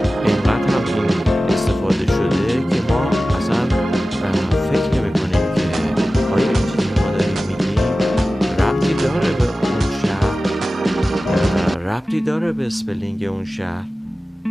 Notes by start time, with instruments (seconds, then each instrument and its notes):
Already playing: tonewheel organ D#3 G#3 C4 D#4, grand piano C4 D#4 F4
0.04 slap bass C2, tonewheel organ G#4, kick, closed hi-hat
0.26 tonewheel organ F4 G#4 C5, snare, closed hi-hat
0.44 slap bass C#2, grand piano C#3 C#4 F4 G4, tonewheel organ F3 G#3 C#4, kick, closed hi-hat
0.51 grand piano G#4
0.68 tonewheel organ F4 G#4 C#5, snare, closed hi-hat
0.86 slap bass F2, closed hi-hat
1.09 snare, closed hi-hat
1.25 slap bass F1, tonewheel organ G3 A3 D#4, grand piano A3 C4 D#4 F4 C5, kick, closed hi-hat
1.49 slap bass G1, grand piano A3 C4 D#4 F4 C5, snare, closed hi-hat
1.67 slap bass C2, kick, closed hi-hat
1.90 snare, closed hi-hat
2.07 slap bass C#2, grand piano C#3 C4 F4 A#4, tonewheel organ F3 A#3 C#4, kick, closed hi-hat
2.12 grand piano C#4
2.31 snare, closed hi-hat
2.49 slap bass F2, tonewheel organ F4 C5, closed hi-hat
2.71 snare, closed hi-hat
2.88 slap bass D#2, grand piano D#3 G#3 C#4 D#4 F4 A#4, tonewheel organ F3 G#3 C#4 F4 A#4, kick, closed hi-hat
3.11 slap bass C#2, grand piano G#3 C#4 D#4 F4 C#5, snare, closed hi-hat
3.30 slap bass F2, tonewheel organ C#4 F4 G#4, kick, closed hi-hat
3.52 snare, closed hi-hat
3.70 slap bass F2, tonewheel organ F3 G#3 C4 F4 G#4 C5, grand piano C4 F4 G#4, kick, closed hi-hat
3.85 tonewheel organ F5
3.92 tonewheel organ G#4 C5 D#5, snare, closed hi-hat
4.11 slap bass C2, closed hi-hat
4.33 snare, closed hi-hat
4.51 slap bass D#2, grand piano D#3 D#4 G4 A#4, tonewheel organ D#3 G3 A#3, kick, closed hi-hat
4.73 slap bass C#2, grand piano D#4 G4 A#4, snare, closed hi-hat
4.93 slap bass D#2, kick, closed hi-hat
5.15 snare, closed hi-hat
5.33 slap bass G#1, grand piano G#2 D#4 G#4 C5, tonewheel organ D#3 G#3 C4, kick, closed hi-hat, tambourine
5.56 snare, closed hi-hat, tambourine
5.74 slap bass A#1, tonewheel organ F5, clap, closed hi-hat, tambourine
5.90 tonewheel organ D#5
5.97 tonewheel organ G4 A#4 E5, snare, closed hi-hat, tambourine
6.14 slap bass C2, grand piano C3 A#3 C4 E4 G4 C5, tonewheel organ E3 G3 A#3, kick, closed hi-hat, tambourine
6.37 slap bass A#1, grand piano A#3 C4 E4 G4 C5, tonewheel organ C5, snare, closed hi-hat, tambourine
6.55 slap bass G1, tonewheel organ A#4, kick, clap, closed hi-hat, tambourine
6.79 tonewheel organ C4 F4 G#4, snare, closed hi-hat, tambourine
6.96 slap bass G#1, grand piano G#2 C4 F4 G#4, tonewheel organ F3 G#3 C4, kick, closed hi-hat, tambourine
7.19 snare, closed hi-hat, tambourine
7.37 slap bass G1, clap, closed hi-hat, tambourine
7.59 snare, closed hi-hat, tambourine
7.76 slap bass F1, tonewheel organ G3 A3 D#4, grand piano A3 C4 D#4 F4 C5, kick, closed hi-hat, tambourine
8.00 slap bass A1, grand piano G3 C4 D#4 F4 C5, snare, closed hi-hat, tambourine
8.05 grand piano A3
8.18 slap bass C2, grand piano D#5 A5, kick, clap, closed hi-hat, tambourine
8.41 grand piano C5 F5, snare, closed hi-hat, tambourine
8.58 slap bass C#2, grand piano C#3 C#4 D#4 G#4, kick, closed hi-hat, tambourine
8.63 grand piano F4
8.81 tonewheel organ F3 G#3 C#4, snare, closed hi-hat, tambourine
8.94 tonewheel organ C#5
8.99 slap bass G#1, tonewheel organ F4 G#4 C5, clap, closed hi-hat, tambourine
9.22 snare, closed hi-hat, tambourine
9.40 slap bass A#1, tonewheel organ C#4 F4 A#4, kick, closed hi-hat, tambourine
9.62 slap bass C2, grand piano C#4 D#4 G#4, snare, closed hi-hat, tambourine
9.68 grand piano F4
9.81 slap bass C#2, tonewheel organ C#4 F4 G#4, kick, clap, closed hi-hat, tambourine
10.04 snare, closed hi-hat, tambourine
10.20 slap bass D#2, grand piano D#3 D#4 G4 A#4, tonewheel organ G3 A#3 D#4 G4 A#4, kick, closed hi-hat, tambourine
10.43 tonewheel organ G4 A#4 D#5, snare, closed hi-hat, tambourine
10.62 slap bass F2, clap, closed hi-hat, tambourine
10.85 snare, closed hi-hat, tambourine
11.03 slap bass D#2, kick, snare, tambourine
11.15 snare
11.25 slap bass C#2, grand piano D#4 G4 B4, tambourine
11.32 grand piano C5, snare
11.44 slap bass C2, kick, snare, clap, tambourine
11.56 snare
11.67 snare, tambourine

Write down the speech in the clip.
انقدر هم این استفاده شده که ما اصلا فکر نمی کنیم که آیا این چیزی که ما داریم میگیم ربطی داره به اون شهر؟ ربطی داره به spelling اون شهر؟